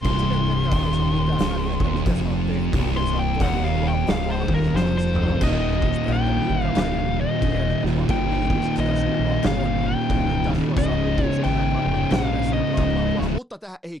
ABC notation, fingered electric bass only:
X:1
M:4/4
L:1/8
Q:"Swing" 1/4=90
K:Cphr
V:1 name="Fingered electric bass" clef=bass
C,,,2 E,,,2 D,,, E,,, F,,,2 | C,,,2 E,,,2 D,,, E,,, F,,,2 | E,,,2 B,,, G,,, D,,,2 E,,, E,,, | G,,,2 B,,, B,,, G,,,2 C,,,2 |
D,,,2 A,,, F,,, B,,,2 D,,, D,,, |]